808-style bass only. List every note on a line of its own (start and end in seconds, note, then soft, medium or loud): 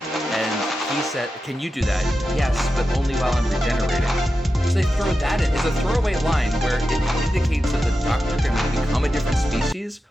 1.82 2.46 F1 loud
2.48 3.31 F1 medium
3.32 3.96 F1 medium
3.98 4.24 F1 loud
4.26 4.53 F1 medium
4.55 4.84 F2 loud
4.82 5.46 D#1 loud
5.48 6.31 D#1 loud
6.32 6.96 D#1 medium
6.98 7.34 D#1 loud
7.36 7.62 D#2 loud
7.64 7.71 D1 loud
7.73 7.81 D1 loud
7.82 8.46 D1 medium
8.48 9.31 D1 loud
9.32 9.72 D1 loud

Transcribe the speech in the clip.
And he said, Can you do that? Yes, but only while I'm regenerating. So they throw that in. It's a throwaway line where it indicates that the doctor can become a different species